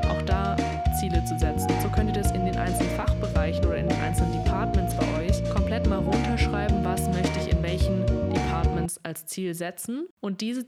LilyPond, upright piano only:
\new Staff \with { instrumentName = "Upright piano" } { \time 4/4 \key ees \minor \tempo 4 = 108 <bes ees' ges' bes'>4 r4. <bes ees' ges' bes'>8 r8 <bes ees' ges' bes'>8 | <bes d' f' bes'>4 r4. <bes d' f' aes'>8 r8 <bes d' f' bes'>8 | <bes d' f' aes'>4 r4. <bes d' f' bes'>8 r8 <bes d' f' bes'>8 | <bes ees' ges' bes'>4 r4. <bes ees' ges' bes'>8 r8 <bes ees' ges' bes'>8 | }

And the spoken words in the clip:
Auch da Ziele zu setzen. Und so könnt ihr das in den einzelnen Fachbereichen oder in den einzelnen Departments bei euch komplett mal runterschreiben, was möchte ich in welchen Departments als Ziel setzen und diese